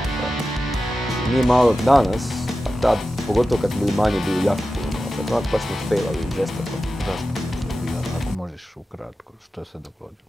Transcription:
<<
  \new Staff \with { instrumentName = "Overdriven electric guitar" } { \clef bass \time 4/4 \key d \lydian \tempo 4 = 172 <d a d'>8 <d a d'>8 <d a d'>8 <d a d'>8 <b, fis b>8 <b, fis b>8 <b, fis b>8 <b, fis b>8 | r1 | r1 | r1 |
r1 | r1 | }
  \new Staff \with { instrumentName = "Distorted electric guitar" } { \clef bass \time 4/4 \key d \lydian <d a d'>8 <d a d'>8 <d a d'>8 <d a d'>8 <b, fis b>8 <b, fis b>8 <b, fis b>8 <b, fis b>8 | <e, b, e>8 <e, b,>8 <e, b,>8 <e, b,>8 <e, b,>8 <e, b,>8 <e, b,>8 <e, b,>8 | <e, b, e>8 <e, b,>8 <e, b,>8 <e, b,>8 <e, b,>8 <e, b,>8 <e, b,>8 <d a d'>8 | <d a d'>8 <d a>8 <d a>8 <d a>8 <d a>8 <d a>8 <d a>8 <a, e a>8 |
<a, e a>8 <a, e>8 <a, e>8 <a, e>8 <a, e>8 <a, e>8 <a, e>8 <a, e>8 | <e, b, e>8 <e, b,>8 <e, b,>8 <e, b,>8 <e, b,>8 <e, b,>8 <e, b,>8 <e, b,>8 | }
  \new Staff \with { instrumentName = "Picked electric bass" } { \clef bass \time 4/4 \key d \lydian d,8 d,8 d,8 d,8 b,,8 b,,8 b,,8 b,,8 | e,,8 e,,8 e,,8 e,,8 d,8 e,,8 e,,8 a,,8 | e,,8 e,,8 e,,8 e,,8 d,8 e,,8 e,,8 d,8 | d,8 d,8 d,8 d,8 b,8 d,8 b,,8 cis,8 |
cis,8 cis,8 cis,8 cis,8 b,8 cis,8 cis,8 dis,8 | e,,8 e,,8 e,,8 e,,8 d,8 e,,8 e,,8 a,,8 | }
  \new DrumStaff \with { instrumentName = "Drums" } \drummode { \time 4/4 <cymc bd>4 <cymc sn>8 bd8 <cymc bd>4 sn8 tomfh8 | <cymc bd>8 hho8 <hho sn>8 <hho bd>16 bd16 <hho bd>8 hho8 <hho sn>8 <hho bd>8 | <hho bd>8 hho8 <hho sn>8 <hho bd>16 bd16 <hho bd>8 hho8 <hho sn>8 <hho bd>8 | hho8 hho8 <hho sn>8 <hho bd>16 bd16 <hho bd>8 hho8 <hho sn>8 <hho bd>8 |
hho8 hho8 <hho sn>8 <hho bd>16 bd16 <hho bd>8 hho8 <hho sn>8 <hho bd>8 | <hho bd>8 hho8 <hho sn>8 <hho bd>16 bd16 <hho bd>8 hho8 <hho sn>8 <hho bd>8 | }
>>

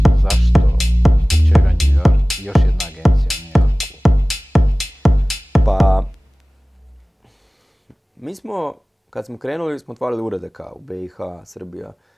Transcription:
<<
  \new Staff \with { instrumentName = "Sub bass" } { \clef bass \time 4/4 \key bes \minor \tempo 4 = 120 aes,,8 bes,,2 ees,4 des,8 | r1 | r1 | r1 |
r1 | }
  \new DrumStaff \with { instrumentName = "Drums" } \drummode { \time 4/4 bd8 hho8 bd8 hho8 bd8 hho8 bd8 hho8 | bd8 hho8 bd8 hho8 bd8 hho8 bd8 hho8 | bd8 hho8 bd8 hho8 bd8 hho8 bd8 bd8 | r4 r4 r4 r4 |
r4 r4 r4 r4 | }
>>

